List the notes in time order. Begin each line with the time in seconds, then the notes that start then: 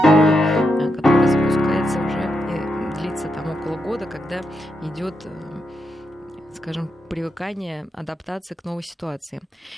0.04 G#1 G#2 D#5 G#5
0.56 A#3 C4 F#4
1.04 C#2 G#2 F3 G#3 C#4 F4 C#6